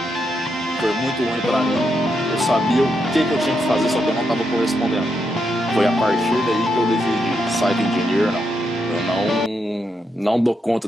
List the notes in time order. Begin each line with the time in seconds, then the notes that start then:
Already playing: G5
0.01 C4 F4
0.08 C4 F4
0.15 C4 F4 A5
0.22 C4 F4
0.29 C4
0.35 C4 F4
0.42 C4 F4
0.47 F4 C6
0.53 C4
0.58 C4 F4
0.66 C4 F4
0.73 C4 F4
0.80 C4 F4 A5
0.90 C4 F4
0.97 C4 F4
1.05 C4 F4
1.12 C4 F4
1.20 C4 F4
1.28 C4 F4
1.36 C4 F4
1.44 F2 C3 D#3 A3 C4
1.75 A3 C4 D#4
1.81 D#3
2.07 C3 D#3 A3 F4
2.12 C4
2.40 C3 D#3 A3 C4 A4
2.45 F2
2.71 G4
3.04 C4 F4
3.09 D#3 A3
3.37 F2 C3 D#3 D#4
3.41 A3 C4
3.45 D#4
3.54 D#4
3.61 D#4
3.69 C4 D#4
3.74 D#3 A3 D#4
3.85 D#4
3.93 D#4
4.00 D#4
4.05 C3 D#3 A3 C4
4.37 F2 C3 D#3 A3 C4
5.02 D#3 A3 C4
5.35 A#2 F3 A#3 C4 F4
5.67 F3 A#3 C4 G4
5.99 A#2 F3 A#3 A4
6.03 C4
6.32 A#2 F3 A#3 C4 C5
6.66 A4
6.98 F3 A#3 C4 G4
7.31 A#2 F3 A#3 C4 F4
7.39 F4
7.47 F4
7.55 F4
7.61 C4 F4
7.66 F3 A#3
7.70 F4
7.79 F4
7.86 F4
7.94 A#2 F4
7.99 F3 A#3 C4
8.30 A#2 F3 A#3 C4
8.95 F3 A#3 C4
9.27 G2 D3 G3 A#3 D4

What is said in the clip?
Foi muito ruim para mim. Eu sabia o que, que eu tinha que fazer, só que eu não estava correspondendo. Foi a partir daí que eu decidi, site engineer não eu não, não dou conta